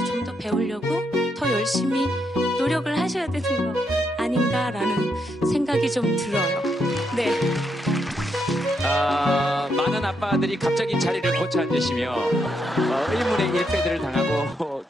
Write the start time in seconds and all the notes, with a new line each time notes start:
Already playing: B4
0.21 F#2
0.52 F#3 A#3 C#4 F#4
0.83 C#3 A#4
1.13 F#3 A#3 C#4 F#4 A#4
1.44 B2 C#5
1.74 F#3 B3 D#4 F#4
1.91 B4
2.05 F#2
2.36 F#3 B3 D#4 F#4 B4
2.67 B2
2.97 F#3 B3 D#4 F#4
3.28 F#2
3.44 C#5
3.58 F#3 B3 D#4 F#4
3.75 B4
3.89 D#2 D#5
4.19 D#4 F#4
4.35 D#3 F#3 A#3 D#4 G#4 C#5
4.50 A#2
4.80 D#4 F#4 B4
4.97 D#3 F#3 A#3 D#4 F#4
5.11 D#2
5.41 D#3 F#3 A#3 D#4 F#4
5.73 A#2 A#4
6.03 D#3 F#3 A#3 D#4 F4 A#4
6.34 C#3 C#5
6.64 C#4 F4
6.80 C#3 F3 G#3 C#4 F4 B4
6.95 G#2
7.25 C#4 F4 A#4
7.41 C#3 F3 G#3 C#4 F4
7.56 C#3
7.86 C#3 F3 G#3 C#4 F4
8.18 G#2
8.34 B4
8.48 C#3 F3 G#3 C#4 F4
8.64 C#5
8.79 F#2 D#5
9.09 C#4 F#4
9.25 C#3 F#3 A#3 C#4 F#4 C#5
9.40 C#3
9.70 C#4 F#4 B4
9.86 C#3 F#3 A#3 C#4 F#4
10.01 F#2
10.31 C#3 F#3 A#3 C#4 F#4
10.62 C#3 A#4
10.93 C#3 F#3 A#3 C#4 F#4 A#4
11.24 B2 C#5
11.54 D#4 F#4
11.70 D#3 F#3 B3 D#4 F4 B4
11.85 F#2
12.15 D#4 F#4 A#4
12.31 D#3 F#3 B3 D#4 G#4
12.46 B2
12.76 D#3 F#3 B3 D#4 F#4
13.08 F#2
13.23 B4
13.38 D#3 F#3 B3 D#4 F#4
13.54 C#5
13.69 D#2 D#5
13.99 D#4 F#4
14.15 D#3 F#3 A#3 D#4 F#4 C#5
14.30 A#2